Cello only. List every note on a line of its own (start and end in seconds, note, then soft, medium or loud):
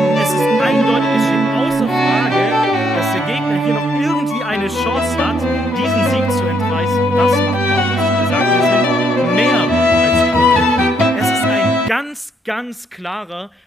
0.00 0.56 D3 soft
0.60 1.86 C#3 soft
1.88 2.33 C3 medium
2.31 2.74 B2 soft
2.75 3.20 A2 soft
3.19 4.33 D3 soft
4.53 5.79 E2 soft
5.83 8.37 G2 soft
8.40 9.67 B2 medium
9.70 9.78 E2 medium
9.91 9.99 E2 soft
10.13 10.21 E2 medium
10.35 10.43 E2 medium
10.56 10.64 E2 soft
10.77 10.85 E2 soft
10.99 11.07 A2 medium
11.21 11.29 A2 soft
11.43 11.51 A2 soft
11.64 11.72 A2 soft